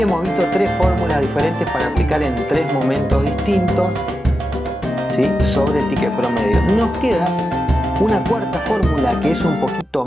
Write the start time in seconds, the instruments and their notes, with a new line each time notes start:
Already playing: nylon-string guitar E3
0.08 nylon-string guitar C4 F4 A4, cavaquinho A4 C#5 E5, pandeiro, shaker, surdo
0.25 nylon-string guitar D3, cavaquinho F4 A4 C5 D5, flute F5, pandeiro, shaker, surdo
0.40 cavaquinho A4 C5 D5, pandeiro, tamborim, shaker
0.52 nylon-string guitar C4 F4 A4, muted cavaquinho stroke, pandeiro, tamborim, shaker
0.65 nylon-string guitar A2, cavaquinho A4 C5 D5, pandeiro, shaker, surdo
0.82 nylon-string guitar A2, cavaquinho F4 A4 C5 D5, pandeiro, shaker, surdo
0.97 nylon-string guitar C4 F4 A4, cavaquinho A4 C5 D5, pandeiro, tamborim, shaker
1.08 flute A#5, pandeiro, tamborim, shaker
1.22 nylon-string guitar A2 C4 F4 A4, cavaquinho A4 C5 D5, pandeiro, shaker, surdo
1.38 nylon-string guitar A2 D3 C4 F4 A4, cavaquinho F4 A4 C5 D5, flute A5, pandeiro, tamborim, shaker, surdo
1.54 cavaquinho A4 C5 D5, pandeiro, shaker
1.65 cavaquinho F4 A4 C5 D5, flute A#5, pandeiro, tamborim, surdo
1.79 nylon-string guitar D3 C4 F4 A4, muted cavaquinho stroke, pandeiro, tamborim, shaker, surdo
1.95 nylon-string guitar A2 D3, flute G5, pandeiro, shaker, surdo
2.11 nylon-string guitar C4 F4 A4, cavaquinho A4 C5 D5, pandeiro, tamborim, shaker
2.23 cavaquinho F4 A4 C5 D5, flute F5, pandeiro, tamborim
2.36 nylon-string guitar B3 F4 G4, cavaquinho A4 C5 D5, pandeiro, shaker, surdo
2.52 nylon-string guitar C#3, cavaquinho F4 B4 C#5 F5, flute F5, pandeiro, shaker, surdo
2.68 cavaquinho B4 C#5 F5, pandeiro, tamborim, shaker
2.80 nylon-string guitar B3 F4 G4, flute D#5, muted cavaquinho stroke, pandeiro, tamborim
2.94 nylon-string guitar G#2, cavaquinho B4 C#5 F5, pandeiro, shaker, surdo
3.10 nylon-string guitar G#2, cavaquinho F4 B4 C#5 F5, flute F5, pandeiro, shaker, surdo
3.26 nylon-string guitar B3 F4 G4, cavaquinho B4 C#5 F5, pandeiro, tamborim, shaker
3.38 pandeiro, tamborim, shaker
3.51 nylon-string guitar G#2, cavaquinho B4 C#5 F5, pandeiro, shaker, surdo
3.67 nylon-string guitar G#2 C#3 B3 F4 G4, cavaquinho F4 B4 C#5 F5, pandeiro, tamborim, shaker, surdo
3.83 cavaquinho B4 C#5 F5, pandeiro, shaker
3.95 cavaquinho F4 B4 C#5 F5, pandeiro, tamborim, shaker, surdo
4.08 nylon-string guitar C#3 B3 F4 G4, muted cavaquinho stroke, pandeiro, tamborim, shaker, surdo
4.25 nylon-string guitar G#2 C#3, pandeiro, shaker, surdo
4.39 cavaquinho B4 C#5 F5, pandeiro, tamborim, shaker
4.52 nylon-string guitar B3 F4 G4, cavaquinho F4 B4 C#5 F5, pandeiro, tamborim
4.65 cavaquinho B4 C#5 F5, pandeiro, shaker, surdo
4.82 nylon-string guitar C3 A#3 D#4 G4, cavaquinho D#4 A#4 C5 D#5, flute D#5, pandeiro, shaker, surdo
4.97 cavaquinho A#4 C5 D#5, pandeiro, tamborim, shaker
5.10 nylon-string guitar A#3 D#4 G4, muted cavaquinho stroke, pandeiro, tamborim, shaker
5.22 nylon-string guitar G3, cavaquinho A#4 C5 D#5, pandeiro, shaker, surdo
5.39 nylon-string guitar G2 G3, cavaquinho D#4 A#4 C5 D#5, pandeiro, shaker, surdo
5.54 nylon-string guitar A#3 D#4 G4, cavaquinho A#4 C5 D#5, pandeiro, tamborim, shaker
5.67 flute A#5, pandeiro, tamborim, shaker
5.80 nylon-string guitar G3, cavaquinho A#4 C5 D#5, pandeiro, shaker, surdo
5.96 nylon-string guitar C3 G3 A#3 D#4 G4, cavaquinho D#4 A#4 C5 D#5, flute A5, pandeiro, tamborim, shaker, surdo
6.12 cavaquinho A#4 C5 D#5, pandeiro, shaker
6.24 cavaquinho D#4 A#4 C5 D#5, flute A#5, pandeiro, tamborim, shaker
6.37 nylon-string guitar C3 A#3 D#4 G4, muted cavaquinho stroke, pandeiro, tamborim, shaker, surdo
6.53 nylon-string guitar G2 E3, pandeiro, shaker, surdo
6.68 cavaquinho A#4 C5 D#5, pandeiro, tamborim, shaker
6.81 nylon-string guitar A#3 D#4 G4, cavaquinho D#4 A#4 C5 D#5, flute A5, pandeiro, tamborim, shaker
6.93 cavaquinho A#4 C5 D#5, pandeiro, shaker, surdo
7.10 nylon-string guitar F3 C4 D#4 A4, cavaquinho D#4 A4 C5 F5, pandeiro, shaker, surdo
7.26 cavaquinho A4 C5 F5, pandeiro, tamborim, shaker
7.38 nylon-string guitar C4 D#4 A4, muted cavaquinho stroke, pandeiro, tamborim, shaker
7.51 nylon-string guitar C3, cavaquinho A4 C5 F5, pandeiro, shaker, surdo
7.68 nylon-string guitar C3, cavaquinho D#4 A4 C5 F5, pandeiro, shaker, surdo
7.83 nylon-string guitar C4 D#4 A4, cavaquinho A4 C5 F5, pandeiro, tamborim, shaker
7.96 pandeiro, tamborim
8.08 nylon-string guitar C3 C4 D#4 A4, cavaquinho A4 C5 F5, pandeiro, shaker, surdo
8.25 nylon-string guitar C3 F3 C4 D#4 A4, cavaquinho D#4 A4 C5 F5, pandeiro, tamborim, shaker, surdo
8.40 cavaquinho A4 C5 F5, pandeiro, shaker
8.52 cavaquinho D#4 A4 C5 F5, accordion D5, pandeiro, tamborim, shaker, surdo
8.65 nylon-string guitar F3 C4 D#4 A4, muted cavaquinho stroke, pandeiro, tamborim, shaker, surdo
8.83 nylon-string guitar C3 A3, accordion D#5, pandeiro, shaker, surdo
8.98 nylon-string guitar C4 D#4 A4, cavaquinho A4 C5 F5, pandeiro, tamborim, shaker
9.10 nylon-string guitar G3, cavaquinho D#4 A4 C5 F5, accordion D#5, pandeiro, tamborim, shaker
9.23 nylon-string guitar A#3 F4 A4, cavaquinho A4 C5 F5, accordion F5, pandeiro, shaker, surdo
9.40 nylon-string guitar G3, cavaquinho G4 A#4 D5 F5, flute A4, pandeiro, shaker, surdo
9.55 pandeiro, shaker
9.68 cavaquinho G4 A#4 D5 F5, accordion A5, pandeiro, tamborim, shaker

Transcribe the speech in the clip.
hemos visto tres fórmulas diferentes para aplicar en tres momentos distintos ¿sí? sobre el ticket promedio. Nos queda una cuarta fórmula que es un poquito